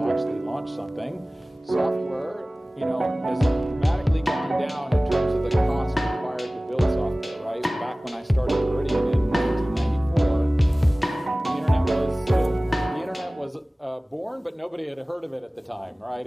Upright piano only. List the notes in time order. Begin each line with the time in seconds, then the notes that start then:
0.00 D3 D4 F#4
0.06 B4 E5
1.69 F#3 F#4
1.73 A4 C#5
1.78 E5
2.81 B4 E5
3.00 C#5 F#5
3.24 E5 A5
3.40 D3 D4 F#4 B4
3.45 E5
4.27 E5 A5
4.50 C#5 F#5
4.92 A4 D5
5.09 F#3 F#4 A4 C#5
5.14 E5
5.51 F#3 F#4 A4 C#5
5.56 F#5
6.78 F#3 F#4 A4 C#5 D5
6.83 E5
8.47 G3 D4 F#4 A4
8.52 B4
8.89 G3 D4 F#4 A4
8.94 B4
9.31 A2 E3 G3 C#4 F#4
9.36 B4
10.16 D3 D4 F#4 B4
10.21 E5
11.26 F#5 B5
11.45 F#5 C#6
11.68 E5 A5
11.85 F#3 F#4 A4 C#5
11.89 E5
12.27 F#3 F#4 A4 C#5
12.32 F#5